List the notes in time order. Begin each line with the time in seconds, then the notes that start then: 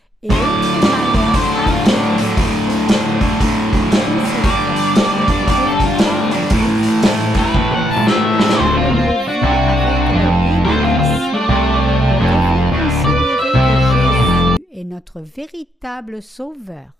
0.30 D2 A2 D3 D5, kick, open hi-hat
0.63 open hi-hat
0.82 D2 A2 D3, snare, open hi-hat
1.14 D2 A2 D3, kick, open hi-hat
1.34 D2 A2 D3 C5, kick, open hi-hat
1.52 A4
1.66 F4, kick, open hi-hat
1.85 D2 A2 D3 D4, snare, open hi-hat
2.18 D2 A2 D3, open hi-hat
2.37 D2 A2 D3, kick, open hi-hat
2.70 open hi-hat
2.89 D2 A2 D3, snare, open hi-hat
3.20 D2 A2 D3, kick, open hi-hat
3.40 D2 A2 D3, kick, open hi-hat
3.73 kick, open hi-hat
3.91 D2 A2 D3, snare, open hi-hat
4.23 D2 A2 D3, open hi-hat
4.43 G2 D3 G3 D5, kick, open hi-hat
4.76 open hi-hat
4.95 G2 D3 G3, snare, open hi-hat
5.28 G2 D3 G3, kick, open hi-hat
5.48 G2 D3 G3 D5, kick, open hi-hat
5.67 A4
5.80 kick, open hi-hat
5.85 F4
5.98 G2 D3 G3 D4, snare, open hi-hat
6.31 G2 D3 G3, open hi-hat
6.50 A2 E3 A3, kick, open hi-hat
6.83 open hi-hat
7.02 A2 E3 A3, snare, open hi-hat
7.34 A2 E3 A3, kick, open hi-hat
7.39 B4
7.54 A2 E3 A3, kick, high tom
7.71 F#5, high tom
7.91 A5
7.96 mid tom
8.07 A2 E3 A3 E5, snare
8.24 E5
8.38 A2 E3 A3, snare
8.49 snare
8.58 D1 D2 A4 C5
8.77 C4 F4
8.91 D1 D2 C4
8.95 F4
9.28 D4 F#4
9.42 C2 C3
10.13 F1 F2
10.65 D1 D2 A4 C5
10.82 C4 F4
10.97 D1 D2 C4 F4
11.33 A3 D4
11.49 C2 C3
12.19 F1 F2
12.71 D1 D2
13.03 D1 D2 B4 D5
13.39 C5 E5
13.54 C2 C3
13.74 C5 E5
13.90 B4 D5
14.06 A4 D5
14.25 F1 F2